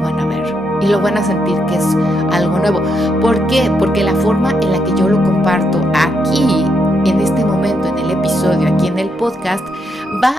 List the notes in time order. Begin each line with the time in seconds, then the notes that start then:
Already playing: D#2 D#3 G3 A#3 C4 D#4 A#4 D#5
8.91 D#3 A#3 D#4 G4 D#6
9.18 F4
9.35 G#3
9.47 C#4
10.11 G#4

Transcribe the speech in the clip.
van a ver y lo van a sentir que es algo nuevo. ¿Por qué? Porque la forma en la que yo lo comparto aquí en este momento, en el episodio, aquí en el podcast, va